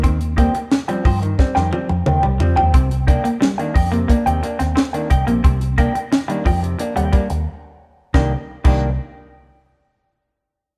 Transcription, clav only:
\new Staff \with { instrumentName = "Clav" } { \time 4/4 \key c \minor \tempo 4 = 89 ees16 r16 <g c'>16 r8 <f g c'>16 r16 ees16 <g c'>16 ees16 <g c'>16 r16 ees16 r16 <f g c'>16 r16 | c16 r16 <bes d'>16 r8 <ees bes d'>16 r16 c16 <bes d'>16 c16 <bes d'>16 r8 <ees bes d'>16 r16 c16 | c16 r16 <bes d'>16 r8 <ees bes d'>16 r16 c16 <bes d'>16 c16 <bes d'>16 r4 r16 | <ees bes d'>16 r8 <ees bes d'>8 r2 r8. | }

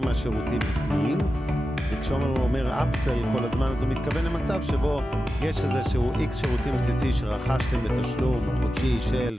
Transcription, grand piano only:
\new Staff \with { instrumentName = "Grand piano" } { \time 4/4 \key b \minor \tempo 4 = 103 << { r4. a''8 fis''8 fis''8 d''4 | r1 | r2. b''8 d''8 | r1 | } \\ { <a d' fis'>16 r16 <a d' fis'>8. r16 <a d' fis'>8 r16 <a d' fis'>8. r16 <a d' fis'>8 r16 | <a d' e'>16 r16 <a d' e'>8. r16 <a d' e'>8 r16 <a d' fis'>8. r16 <a d' e'>8 r16 | <g e' fis'>16 r16 <g e' g'>8. r16 <g e' fis'>8 r16 <g e' fis'>8. r16 <g e' g'>16 <b d' fis'>8~ | <b d' fis'>16 r16 <b d' fis'>8. r16 <b d' a'>8 r16 <b d' fis'>8. r16 <b d' fis'>8 r16 | } >> }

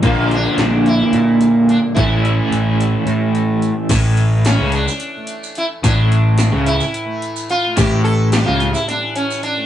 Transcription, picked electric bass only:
\new Staff \with { instrumentName = "Picked electric bass" } { \clef bass \time 7/8 \tempo 4 = 108 bes,,4 bes,,4 bes,4. | a,,4 a,,4 a,4. | a,,4~ a,,16 cis,8 r4. r16 | a,,4~ a,,16 cis,8 r4. r16 |
a,,4~ a,,16 cis,8 r4. r16 | }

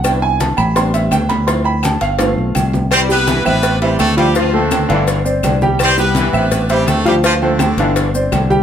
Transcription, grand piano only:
\new Staff \with { instrumentName = "Grand piano" } { \time 4/4 \key c \major \tempo 4 = 167 << { g''8 aes''8 a''8 b''8 c'''8 e''8 g''8 b''8 | c'''8 b''8 a''8 f''2~ f''16 r16 | r8 <g g' g''>4 <c' b' e''>4 <c' c'' e''>4 <f f' f''>8 | <f f' f''>8 <a a' c''>4 <d d' f''>4 <c' c'' d''>4 <g g' g''>8~ |
<g g' g''>8 <g g' g''>4 <c' b' e''>4 <c' c'' e''>4 <f f' f''>8 | <f f' f''>8 <a a' c''>4 <d d' f''>4 <c' c'' d''>4 <g g' g''>8 | } \\ { <b d' e'>4. r8 <g b c' d'>2 | <f c' e'>8 r4. <a c' f'>4. r8 | r1 | r1 |
r1 | r1 | } >> }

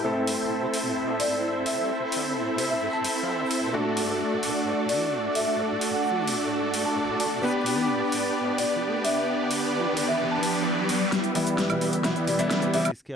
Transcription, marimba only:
\new Staff \with { instrumentName = "Marimba" } { \time 4/4 \key g \major \tempo 4 = 130 r2 r8 d''4 e''16 e''16 | r4. r16 e''16 r16 a''16 r4. | r2 r8 d''4 e''16 e''16 | r8. fis''16 fis''16 r4. a''8. a''8 |
r2 r8 d''4 e''16 e''16 | r4. r16 e''16 r16 a''16 a''16 r4 r16 | r2 r8 d''4 e''16 e''16 | }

